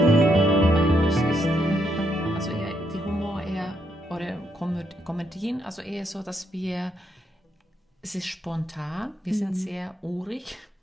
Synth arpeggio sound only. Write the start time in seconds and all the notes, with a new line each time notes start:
0.08 A2
0.35 G2
0.62 E2
0.89 E2
1.17 B2
1.44 E3
1.71 G3
1.98 G3
2.26 A2
2.53 A2
2.80 B2
3.07 E2
3.35 E2
3.62 B2
3.89 E2
4.17 E3
4.44 A2
4.71 G2
4.99 E2
5.26 E2
5.53 B2
5.80 E3
6.08 G3
6.35 G3
6.62 A2
6.89 B2
7.17 B2
7.44 E3